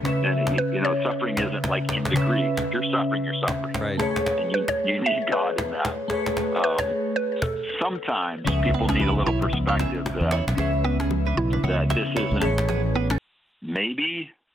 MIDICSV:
0, 0, Header, 1, 8, 480
1, 0, Start_track
1, 0, Tempo, 526316
1, 48, Time_signature, 4, 2, 24, 8
1, 12022, End_track
2, 0, Start_track
2, 0, Title_t, "Synth keys"
2, 0, Program_c, 0, 88
2, 0, Control_c, 0, 64, 127
2, 25, Note_on_c, 0, 49, 72
2, 41, Note_on_c, 0, 61, 64
2, 54, Note_on_c, 0, 71, 64
2, 59, Control_c, 0, 64, 0
2, 70, Note_on_c, 0, 76, 83
2, 213, Control_c, 0, 64, 127
2, 1920, Note_off_c, 0, 49, 0
2, 1929, Note_off_c, 0, 61, 0
2, 1935, Note_off_c, 0, 71, 0
2, 1943, Note_off_c, 0, 76, 0
2, 1945, Note_on_c, 0, 49, 75
2, 1959, Note_on_c, 0, 61, 65
2, 1975, Note_on_c, 0, 71, 67
2, 1990, Note_on_c, 0, 76, 82
2, 3603, Note_off_c, 0, 49, 0
2, 3610, Note_off_c, 0, 61, 0
2, 3618, Note_off_c, 0, 71, 0
2, 3625, Note_on_c, 0, 57, 78
2, 3626, Note_off_c, 0, 76, 0
2, 3639, Note_on_c, 0, 68, 71
2, 3655, Note_on_c, 0, 71, 68
2, 3663, Control_c, 0, 64, 0
2, 3670, Note_on_c, 0, 73, 85
2, 3835, Control_c, 0, 64, 127
2, 5520, Note_off_c, 0, 57, 0
2, 5528, Note_off_c, 0, 68, 0
2, 5535, Note_off_c, 0, 71, 0
2, 5543, Note_off_c, 0, 73, 0
2, 5545, Note_on_c, 0, 57, 80
2, 5560, Note_on_c, 0, 68, 68
2, 5576, Note_on_c, 0, 71, 71
2, 5590, Note_on_c, 0, 73, 83
2, 6732, Note_off_c, 0, 57, 0
2, 6740, Note_off_c, 0, 68, 0
2, 6748, Note_off_c, 0, 71, 0
2, 6755, Note_off_c, 0, 73, 0
2, 6780, Control_c, 0, 64, 0
2, 7701, Note_on_c, 0, 49, 73
2, 7717, Note_on_c, 0, 61, 69
2, 7731, Note_on_c, 0, 71, 73
2, 7748, Note_on_c, 0, 76, 81
2, 7921, Control_c, 0, 64, 127
2, 9598, Note_off_c, 0, 49, 0
2, 9606, Note_off_c, 0, 61, 0
2, 9614, Note_off_c, 0, 71, 0
2, 9622, Note_off_c, 0, 76, 0
2, 9624, Note_on_c, 0, 49, 73
2, 9640, Note_on_c, 0, 61, 73
2, 9654, Note_on_c, 0, 71, 70
2, 9670, Note_on_c, 0, 76, 86
2, 11282, Note_off_c, 0, 49, 0
2, 11290, Note_off_c, 0, 61, 0
2, 11298, Note_off_c, 0, 71, 0
2, 11306, Note_off_c, 0, 76, 0
2, 11308, Note_on_c, 0, 57, 79
2, 11322, Note_on_c, 0, 68, 72
2, 11336, Note_on_c, 0, 71, 73
2, 11339, Control_c, 0, 64, 0
2, 11353, Note_on_c, 0, 73, 86
2, 11525, Control_c, 0, 64, 127
2, 12022, Note_off_c, 0, 57, 0
2, 12022, Note_off_c, 0, 68, 0
2, 12022, Note_off_c, 0, 71, 0
2, 12022, Note_off_c, 0, 73, 0
2, 12022, End_track
3, 0, Start_track
3, 0, Title_t, "Clean electric guitar"
3, 0, Program_c, 1, 27
3, 7736, Note_on_c, 1, 68, 89
3, 7742, Note_on_c, 1, 59, 70
3, 7839, Note_off_c, 1, 68, 0
3, 7843, Note_off_c, 1, 59, 0
3, 7975, Note_on_c, 1, 71, 73
3, 7982, Note_on_c, 1, 62, 56
3, 8078, Note_off_c, 1, 71, 0
3, 8083, Note_off_c, 1, 62, 0
3, 8117, Note_on_c, 1, 68, 76
3, 8123, Note_on_c, 1, 59, 58
3, 8190, Note_off_c, 1, 68, 0
3, 8194, Note_off_c, 1, 59, 0
3, 8217, Note_on_c, 1, 71, 83
3, 8225, Note_on_c, 1, 64, 64
3, 8319, Note_off_c, 1, 71, 0
3, 8324, Note_off_c, 1, 64, 0
3, 8457, Note_on_c, 1, 73, 73
3, 8463, Note_on_c, 1, 64, 61
3, 8559, Note_off_c, 1, 73, 0
3, 8563, Note_off_c, 1, 64, 0
3, 8835, Note_on_c, 1, 73, 76
3, 8843, Note_on_c, 1, 64, 61
3, 8909, Note_off_c, 1, 73, 0
3, 8914, Note_off_c, 1, 64, 0
3, 8936, Note_on_c, 1, 76, 89
3, 8943, Note_on_c, 1, 68, 68
3, 9039, Note_off_c, 1, 76, 0
3, 9043, Note_off_c, 1, 68, 0
3, 9416, Note_on_c, 1, 73, 75
3, 9424, Note_on_c, 1, 64, 59
3, 9519, Note_off_c, 1, 73, 0
3, 9524, Note_off_c, 1, 64, 0
3, 9657, Note_on_c, 1, 68, 84
3, 9663, Note_on_c, 1, 59, 69
3, 9759, Note_off_c, 1, 68, 0
3, 9763, Note_off_c, 1, 59, 0
3, 9896, Note_on_c, 1, 71, 78
3, 9904, Note_on_c, 1, 62, 59
3, 9999, Note_off_c, 1, 71, 0
3, 10004, Note_off_c, 1, 62, 0
3, 10037, Note_on_c, 1, 68, 73
3, 10044, Note_on_c, 1, 59, 55
3, 10110, Note_off_c, 1, 68, 0
3, 10114, Note_off_c, 1, 59, 0
3, 10275, Note_on_c, 1, 71, 71
3, 10283, Note_on_c, 1, 62, 52
3, 10349, Note_off_c, 1, 71, 0
3, 10354, Note_off_c, 1, 62, 0
3, 10516, Note_on_c, 1, 71, 76
3, 10523, Note_on_c, 1, 62, 56
3, 10589, Note_off_c, 1, 71, 0
3, 10594, Note_off_c, 1, 62, 0
3, 10616, Note_on_c, 1, 73, 89
3, 10622, Note_on_c, 1, 64, 71
3, 10719, Note_off_c, 1, 73, 0
3, 10723, Note_off_c, 1, 64, 0
3, 10856, Note_on_c, 1, 76, 76
3, 10865, Note_on_c, 1, 68, 60
3, 10959, Note_off_c, 1, 76, 0
3, 10964, Note_off_c, 1, 68, 0
3, 11097, Note_on_c, 1, 73, 81
3, 11104, Note_on_c, 1, 64, 59
3, 11276, Note_off_c, 1, 73, 0
3, 11280, Note_off_c, 1, 64, 0
3, 11577, Note_on_c, 1, 68, 88
3, 11585, Note_on_c, 1, 59, 72
3, 11679, Note_off_c, 1, 68, 0
3, 11684, Note_off_c, 1, 59, 0
3, 11817, Note_on_c, 1, 71, 72
3, 11824, Note_on_c, 1, 62, 54
3, 11919, Note_off_c, 1, 71, 0
3, 11923, Note_off_c, 1, 62, 0
3, 11954, Note_on_c, 1, 69, 76
3, 11961, Note_on_c, 1, 61, 59
3, 12022, Note_off_c, 1, 61, 0
3, 12022, Note_off_c, 1, 69, 0
3, 12022, End_track
4, 0, Start_track
4, 0, Title_t, "Synth pluck"
4, 0, Program_c, 2, 84
4, 531, Note_on_c, 2, 71, 97
4, 772, Note_on_c, 2, 73, 109
4, 777, Note_off_c, 2, 71, 0
4, 1694, Note_off_c, 2, 73, 0
4, 4140, Note_on_c, 2, 71, 89
4, 4200, Note_off_c, 2, 71, 0
4, 4274, Note_on_c, 2, 73, 98
4, 4615, Note_on_c, 2, 76, 104
4, 4622, Note_off_c, 2, 73, 0
4, 4854, Note_on_c, 2, 71, 85
4, 4859, Note_off_c, 2, 76, 0
4, 5535, Note_off_c, 2, 71, 0
4, 6053, Note_on_c, 2, 71, 100
4, 6191, Note_on_c, 2, 73, 102
4, 6194, Note_off_c, 2, 71, 0
4, 6530, Note_on_c, 2, 71, 92
4, 6540, Note_off_c, 2, 73, 0
4, 6768, Note_on_c, 2, 69, 85
4, 6776, Note_off_c, 2, 71, 0
4, 7452, Note_off_c, 2, 69, 0
4, 7972, Note_on_c, 2, 59, 84
4, 8108, Note_on_c, 2, 61, 96
4, 8114, Note_off_c, 2, 59, 0
4, 8449, Note_on_c, 2, 64, 104
4, 8459, Note_off_c, 2, 61, 0
4, 8557, Note_off_c, 2, 64, 0
4, 8691, Note_on_c, 2, 59, 89
4, 9373, Note_off_c, 2, 59, 0
4, 9890, Note_on_c, 2, 59, 90
4, 10019, Note_off_c, 2, 59, 0
4, 10030, Note_on_c, 2, 61, 96
4, 10372, Note_on_c, 2, 64, 105
4, 10380, Note_off_c, 2, 61, 0
4, 10613, Note_on_c, 2, 59, 88
4, 10618, Note_off_c, 2, 64, 0
4, 11294, Note_off_c, 2, 59, 0
4, 11814, Note_on_c, 2, 59, 91
4, 11953, Note_on_c, 2, 61, 94
4, 11955, Note_off_c, 2, 59, 0
4, 12022, Note_off_c, 2, 61, 0
4, 12022, End_track
5, 0, Start_track
5, 0, Title_t, "Fingered electric bass"
5, 0, Program_c, 3, 33
5, 7729, Note_on_c, 3, 37, 103
5, 8413, Note_off_c, 3, 37, 0
5, 8450, Note_on_c, 3, 35, 99
5, 8623, Note_off_c, 3, 35, 0
5, 8688, Note_on_c, 3, 37, 98
5, 8963, Note_off_c, 3, 37, 0
5, 9307, Note_on_c, 3, 40, 92
5, 9481, Note_off_c, 3, 40, 0
5, 9548, Note_on_c, 3, 35, 83
5, 9621, Note_off_c, 3, 35, 0
5, 9647, Note_on_c, 3, 37, 106
5, 10332, Note_off_c, 3, 37, 0
5, 10370, Note_on_c, 3, 35, 93
5, 10543, Note_off_c, 3, 35, 0
5, 10609, Note_on_c, 3, 37, 98
5, 10883, Note_off_c, 3, 37, 0
5, 11229, Note_on_c, 3, 37, 91
5, 11302, Note_off_c, 3, 37, 0
5, 11331, Note_on_c, 3, 33, 99
5, 12022, Note_off_c, 3, 33, 0
5, 12022, End_track
6, 0, Start_track
6, 0, Title_t, "Impact"
6, 0, Program_c, 4, 103
6, 7727, Note_on_c, 4, 60, 83
6, 9648, Note_off_c, 4, 60, 0
6, 12022, End_track
7, 0, Start_track
7, 0, Title_t, "Cajon"
7, 46, Note_on_c, 9, 38, 96
7, 56, Note_off_c, 9, 38, 0
7, 56, Note_on_c, 9, 38, 76
7, 147, Note_off_c, 9, 38, 0
7, 427, Note_on_c, 9, 38, 88
7, 436, Note_off_c, 9, 38, 0
7, 436, Note_on_c, 9, 38, 73
7, 527, Note_off_c, 9, 38, 0
7, 1251, Note_on_c, 9, 38, 93
7, 1260, Note_off_c, 9, 38, 0
7, 1260, Note_on_c, 9, 38, 76
7, 1351, Note_off_c, 9, 38, 0
7, 1494, Note_on_c, 9, 38, 92
7, 1503, Note_off_c, 9, 38, 0
7, 1503, Note_on_c, 9, 38, 73
7, 1594, Note_off_c, 9, 38, 0
7, 1722, Note_on_c, 9, 38, 96
7, 1731, Note_off_c, 9, 38, 0
7, 1731, Note_on_c, 9, 38, 74
7, 1822, Note_off_c, 9, 38, 0
7, 1873, Note_on_c, 9, 38, 91
7, 1882, Note_off_c, 9, 38, 0
7, 1882, Note_on_c, 9, 38, 77
7, 1968, Note_off_c, 9, 38, 0
7, 1968, Note_on_c, 9, 38, 96
7, 1977, Note_off_c, 9, 38, 0
7, 1977, Note_on_c, 9, 38, 77
7, 2068, Note_off_c, 9, 38, 0
7, 2348, Note_on_c, 9, 38, 89
7, 2357, Note_off_c, 9, 38, 0
7, 2357, Note_on_c, 9, 38, 74
7, 2449, Note_off_c, 9, 38, 0
7, 3173, Note_on_c, 9, 38, 92
7, 3183, Note_off_c, 9, 38, 0
7, 3183, Note_on_c, 9, 38, 76
7, 3274, Note_off_c, 9, 38, 0
7, 3415, Note_on_c, 9, 38, 89
7, 3424, Note_off_c, 9, 38, 0
7, 3424, Note_on_c, 9, 38, 72
7, 3515, Note_off_c, 9, 38, 0
7, 3644, Note_on_c, 9, 38, 94
7, 3653, Note_off_c, 9, 38, 0
7, 3653, Note_on_c, 9, 38, 77
7, 3744, Note_off_c, 9, 38, 0
7, 3796, Note_on_c, 9, 38, 93
7, 3805, Note_off_c, 9, 38, 0
7, 3805, Note_on_c, 9, 38, 76
7, 3889, Note_off_c, 9, 38, 0
7, 3889, Note_on_c, 9, 38, 97
7, 3898, Note_off_c, 9, 38, 0
7, 3898, Note_on_c, 9, 38, 76
7, 3990, Note_off_c, 9, 38, 0
7, 4269, Note_on_c, 9, 38, 92
7, 4279, Note_off_c, 9, 38, 0
7, 4279, Note_on_c, 9, 38, 72
7, 4370, Note_off_c, 9, 38, 0
7, 5092, Note_on_c, 9, 38, 94
7, 5101, Note_off_c, 9, 38, 0
7, 5101, Note_on_c, 9, 38, 72
7, 5193, Note_off_c, 9, 38, 0
7, 5333, Note_on_c, 9, 38, 90
7, 5343, Note_off_c, 9, 38, 0
7, 5343, Note_on_c, 9, 38, 71
7, 5434, Note_off_c, 9, 38, 0
7, 5562, Note_on_c, 9, 38, 98
7, 5571, Note_off_c, 9, 38, 0
7, 5571, Note_on_c, 9, 38, 78
7, 5662, Note_off_c, 9, 38, 0
7, 5712, Note_on_c, 9, 38, 95
7, 5722, Note_off_c, 9, 38, 0
7, 5722, Note_on_c, 9, 38, 76
7, 5807, Note_off_c, 9, 38, 0
7, 5807, Note_on_c, 9, 38, 96
7, 5817, Note_off_c, 9, 38, 0
7, 5817, Note_on_c, 9, 38, 77
7, 5908, Note_off_c, 9, 38, 0
7, 6188, Note_on_c, 9, 38, 89
7, 6197, Note_off_c, 9, 38, 0
7, 6197, Note_on_c, 9, 38, 73
7, 6288, Note_off_c, 9, 38, 0
7, 6767, Note_on_c, 9, 36, 99
7, 6767, Note_on_c, 9, 38, 89
7, 6858, Note_off_c, 9, 38, 0
7, 6859, Note_off_c, 9, 36, 0
7, 7727, Note_on_c, 9, 38, 100
7, 7737, Note_off_c, 9, 38, 0
7, 7737, Note_on_c, 9, 38, 75
7, 7828, Note_off_c, 9, 38, 0
7, 7865, Note_on_c, 9, 38, 33
7, 7956, Note_off_c, 9, 38, 0
7, 7967, Note_on_c, 9, 38, 29
7, 8058, Note_off_c, 9, 38, 0
7, 8105, Note_on_c, 9, 38, 96
7, 8114, Note_off_c, 9, 38, 0
7, 8114, Note_on_c, 9, 38, 75
7, 8205, Note_off_c, 9, 38, 0
7, 8207, Note_on_c, 9, 38, 38
7, 8298, Note_off_c, 9, 38, 0
7, 8347, Note_on_c, 9, 38, 25
7, 8438, Note_off_c, 9, 38, 0
7, 8587, Note_on_c, 9, 38, 27
7, 8678, Note_off_c, 9, 38, 0
7, 8689, Note_on_c, 9, 38, 43
7, 8780, Note_off_c, 9, 38, 0
7, 8825, Note_on_c, 9, 38, 23
7, 8916, Note_off_c, 9, 38, 0
7, 8933, Note_on_c, 9, 38, 96
7, 8942, Note_off_c, 9, 38, 0
7, 8942, Note_on_c, 9, 38, 79
7, 9033, Note_off_c, 9, 38, 0
7, 9071, Note_on_c, 9, 38, 23
7, 9162, Note_off_c, 9, 38, 0
7, 9175, Note_on_c, 9, 38, 93
7, 9184, Note_off_c, 9, 38, 0
7, 9184, Note_on_c, 9, 38, 75
7, 9275, Note_off_c, 9, 38, 0
7, 9311, Note_on_c, 9, 38, 31
7, 9402, Note_off_c, 9, 38, 0
7, 9404, Note_on_c, 9, 38, 101
7, 9414, Note_off_c, 9, 38, 0
7, 9414, Note_on_c, 9, 38, 81
7, 9505, Note_off_c, 9, 38, 0
7, 9557, Note_on_c, 9, 38, 95
7, 9566, Note_off_c, 9, 38, 0
7, 9566, Note_on_c, 9, 38, 79
7, 9650, Note_off_c, 9, 38, 0
7, 9650, Note_on_c, 9, 38, 101
7, 9660, Note_off_c, 9, 38, 0
7, 9660, Note_on_c, 9, 38, 80
7, 9751, Note_off_c, 9, 38, 0
7, 9789, Note_on_c, 9, 38, 33
7, 9881, Note_off_c, 9, 38, 0
7, 9891, Note_on_c, 9, 38, 30
7, 9982, Note_off_c, 9, 38, 0
7, 10031, Note_on_c, 9, 38, 95
7, 10041, Note_off_c, 9, 38, 0
7, 10041, Note_on_c, 9, 38, 76
7, 10132, Note_off_c, 9, 38, 0
7, 10132, Note_on_c, 9, 38, 36
7, 10223, Note_off_c, 9, 38, 0
7, 10272, Note_on_c, 9, 38, 26
7, 10363, Note_off_c, 9, 38, 0
7, 10512, Note_on_c, 9, 38, 26
7, 10603, Note_off_c, 9, 38, 0
7, 10612, Note_on_c, 9, 38, 46
7, 10703, Note_off_c, 9, 38, 0
7, 10749, Note_on_c, 9, 38, 22
7, 10840, Note_off_c, 9, 38, 0
7, 10854, Note_on_c, 9, 38, 95
7, 10864, Note_off_c, 9, 38, 0
7, 10864, Note_on_c, 9, 38, 82
7, 10955, Note_off_c, 9, 38, 0
7, 10991, Note_on_c, 9, 38, 23
7, 11082, Note_off_c, 9, 38, 0
7, 11095, Note_on_c, 9, 38, 94
7, 11104, Note_off_c, 9, 38, 0
7, 11104, Note_on_c, 9, 38, 74
7, 11196, Note_off_c, 9, 38, 0
7, 11230, Note_on_c, 9, 38, 29
7, 11321, Note_off_c, 9, 38, 0
7, 11323, Note_on_c, 9, 38, 98
7, 11332, Note_off_c, 9, 38, 0
7, 11332, Note_on_c, 9, 38, 78
7, 11424, Note_off_c, 9, 38, 0
7, 11474, Note_on_c, 9, 38, 104
7, 11483, Note_off_c, 9, 38, 0
7, 11483, Note_on_c, 9, 38, 84
7, 11570, Note_off_c, 9, 38, 0
7, 11570, Note_on_c, 9, 38, 100
7, 11579, Note_off_c, 9, 38, 0
7, 11579, Note_on_c, 9, 38, 83
7, 11670, Note_off_c, 9, 38, 0
7, 11706, Note_on_c, 9, 38, 33
7, 11797, Note_off_c, 9, 38, 0
7, 11808, Note_on_c, 9, 38, 28
7, 11900, Note_off_c, 9, 38, 0
7, 11948, Note_on_c, 9, 38, 93
7, 11958, Note_off_c, 9, 38, 0
7, 11958, Note_on_c, 9, 38, 75
7, 12022, Note_off_c, 9, 38, 0
7, 12022, End_track
8, 0, Start_track
8, 0, Title_t, "Drums"
8, 7730, Note_on_c, 9, 64, 78
8, 7821, Note_off_c, 9, 64, 0
8, 8205, Note_on_c, 9, 60, 87
8, 8205, Note_on_c, 9, 64, 84
8, 8296, Note_off_c, 9, 60, 0
8, 8296, Note_off_c, 9, 64, 0
8, 8592, Note_on_c, 9, 61, 77
8, 8683, Note_off_c, 9, 61, 0
8, 8697, Note_on_c, 9, 64, 92
8, 8788, Note_off_c, 9, 64, 0
8, 8935, Note_on_c, 9, 60, 55
8, 8935, Note_on_c, 9, 61, 76
8, 9026, Note_off_c, 9, 60, 0
8, 9026, Note_off_c, 9, 61, 0
8, 9173, Note_on_c, 9, 60, 81
8, 9264, Note_off_c, 9, 60, 0
8, 9653, Note_on_c, 9, 64, 77
8, 9744, Note_off_c, 9, 64, 0
8, 10129, Note_on_c, 9, 60, 89
8, 10129, Note_on_c, 9, 64, 86
8, 10220, Note_off_c, 9, 60, 0
8, 10220, Note_off_c, 9, 64, 0
8, 10515, Note_on_c, 9, 61, 76
8, 10607, Note_off_c, 9, 61, 0
8, 10619, Note_on_c, 9, 64, 92
8, 10711, Note_off_c, 9, 64, 0
8, 10856, Note_on_c, 9, 60, 55
8, 10856, Note_on_c, 9, 61, 75
8, 10947, Note_off_c, 9, 60, 0
8, 10947, Note_off_c, 9, 61, 0
8, 11093, Note_on_c, 9, 60, 76
8, 11184, Note_off_c, 9, 60, 0
8, 11572, Note_on_c, 9, 64, 76
8, 11663, Note_off_c, 9, 64, 0
8, 12022, End_track
0, 0, End_of_file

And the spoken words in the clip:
and you, you know, suffering isn't like in degrees. If you're suffering, you're suffering. Right. And you you need God in that. Um, sometimes people need a little perspective that that this isn't maybe